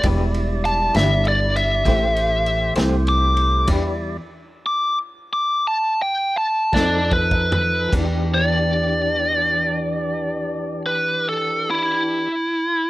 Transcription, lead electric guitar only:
\new Staff \with { instrumentName = "Lead electric guitar" } { \time 12/8 \key e \minor \tempo 4. = 58 r4 a''8 e''8 d''8 e''2 r8 d'''4 | r4. d'''8 r8 d'''8 a''8 g''8 a''8 <d'' a''>8 b'8 b'8 | r8 d''2. b'8 a'8 e'4. | }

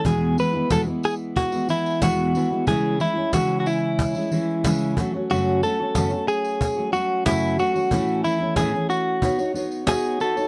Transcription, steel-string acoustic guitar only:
\new Staff \with { instrumentName = "Steel-string acoustic guitar" } { \time 4/4 \key e \major \tempo 4 = 92 <e, b, e gis b e'>8 <e gis b e'>16 <e gis b e'>16 <e, b, e gis b e'>16 <e gis b e'>4 <e gis b e'>16 <e gis b e'>8 <e, b, e gis b e'>8 <e gis b e'>16 <e gis b e'>16 | <cis e gis cis' e'>8 <e gis cis' e'>16 <gis cis' e'>16 <cis e gis cis' e'>4~ <cis e gis cis' e'>16 <gis cis' e'>16 <e gis cis' e'>8 <cis e gis cis' e'>8 <fis a cis' fis'>16 <fis a cis' fis'>16 | <fis, cis fis a cis' fis'>8 <fis a cis' fis'>16 <fis a cis' fis'>16 <fis, cis fis a cis' fis'>16 <fis a cis' fis'>4 <fis a cis' fis'>16 <fis a cis' fis'>8 <fis, cis fis a cis' fis'>8 <fis a cis' fis'>16 <fis a cis' fis'>16 | <a, e a cis' e'>8 <e a cis' e'>16 <a cis' e'>16 <a, e a cis' e'>16 <a cis' e'>8. <b dis' fis' cis''>16 <dis' fis' cis''>16 <b dis' fis' cis''>8 <b dis' fis' cis''>8 <b dis' fis' cis''>16 <dis' fis' cis''>16 | }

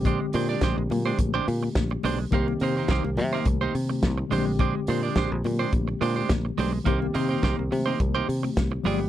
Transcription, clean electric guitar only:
\new Staff \with { instrumentName = "Clean electric guitar" } { \time 4/4 \key c \minor \tempo 4 = 106 <aes d' g' c''>16 r16 <aes d' g' c''>16 <aes d' g' d''>16 <aes d' g' c''>16 r8 <aes d' g' c''>16 r16 <aes d' g' c''>16 r4 <aes d' g' c''>16 r16 | <bes ees' g' c''>16 r16 <bes ees' g' c''>16 <bes ees' g' c''>16 <bes ees' g' c''>16 r8 <bes ees' g' c''>16 r16 <bes ees' g' c''>16 r4 <aes d' g' c''>16 r16 | <aes d' g' c''>16 r16 <aes d' g' c''>16 <aes d' g' d''>16 <aes d' g' c''>16 r8 <aes d' g' c''>16 r8 <aes d' g' c''>16 <aes d' g' c''>16 r8 <aes d' g' c''>16 r16 | <bes ees' g' c''>16 r16 <bes ees' g' c''>16 <bes ees' g' c''>16 <bes ees' g' c''>16 r8 <bes ees' g' c''>16 r16 <bes ees' g' c''>16 r4 <b f' aes' d''>16 r16 | }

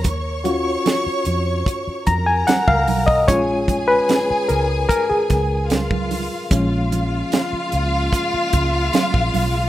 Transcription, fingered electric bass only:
\new Staff \with { instrumentName = "Fingered electric bass" } { \clef bass \time 4/4 \key bes \phrygian \tempo 4 = 74 ees,4 r8 f,8 r8 f,8 r16 des,16 ces,8 | bes,,4 r8 des,8 r8 des,4~ des,16 r16 | bes,,4 r8 des,8 r8 des,8 r16 bes,,16 ces,8 | }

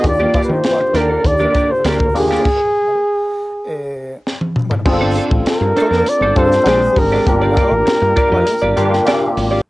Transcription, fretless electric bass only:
\new Staff \with { instrumentName = "Fretless electric bass" } { \clef bass \time 4/4 \key ees \lydian \tempo 4 = 100 ees,8 r16 ees16 r8 ees,8 ees,8 r8 d,8 ees,8 | r1 | g,,8. a,,16 r16 g,16 r16 f,16 r16 g,,16 g,8 bes,,8 aes,,8 | g,,8. a,,16 r16 g,16 r16 f,16 r16 g,,16 g,8 r8 aes,,8 | }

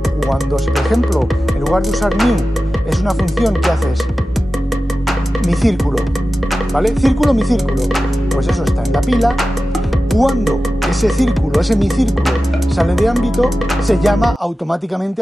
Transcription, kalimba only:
\new Staff \with { instrumentName = "Kalimba" } { \clef bass \time 4/4 \key e \mixolydian \tempo 4 = 167 r1 | r1 | r1 | fis8 cis'8 cis'8 cis8 fis8 fis8 fis8 cis'8 |
cis'8 cis8 fis8 fis8 fis8 cis'8 cis'8 cis8 | fis8 fis8 fis8 cis'8 cis'8 cis8 fis8 fis8 | fis8 cis'8 cis'8 cis8 fis8 fis8 fis8 cis'8 | fis8 cis'8 cis'8 cis8 fis8 fis8 fis8 cis'8 |
cis'8 cis8 fis8 fis8 fis8 cis'8 cis'8 cis8 | fis8 fis8 fis8 cis'8 cis'8 cis8 fis8 fis8 | }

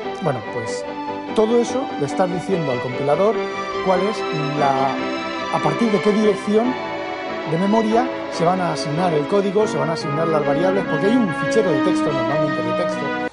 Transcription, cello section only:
\new Staff \with { instrumentName = "Cello section" } { \time 4/4 \key a \dorian \tempo 4 = 144 g'4 b'4 d'4 e'4 | d'2 b'4 a'4 | g'2 g'4 g'4 | e'2 a'4 g'4 |
fis'2 e'2 | cis'2. cis4 | \key cis \minor cis4 e8. dis16 e4 e4 | gis4 gis8 fis4. dis4 | }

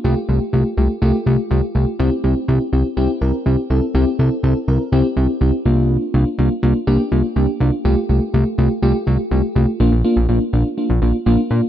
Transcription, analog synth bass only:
\new Staff \with { instrumentName = "Analog synth bass" } { \clef bass \time 4/4 \key bes \lydian \tempo 4 = 123 c,16 r16 c,16 r16 c,16 r16 c,16 r16 c,16 r16 c,16 r16 c,16 r16 c,16 r16 | c,16 r16 c,16 r16 c,16 r16 c,16 r16 c,16 r16 c,16 r16 c,16 r16 c,16 r16 | c,16 r16 c,16 r16 c,16 r16 c,16 r16 c,16 r16 c,16 r16 c,16 r16 c,8~ | c,16 r16 c,16 r16 c,16 r16 c,16 r16 c,16 r16 c,16 r16 c,16 r16 c,16 r16 |
c,16 r16 c,16 r16 c,16 r16 c,16 r16 c,16 r16 c,16 r16 c,16 r16 c,16 r16 | bes,,16 bes,,16 r16 bes,,16 bes,,16 r16 bes,,16 r8 bes,,16 bes,,16 r16 bes,,16 r16 bes,16 r16 | }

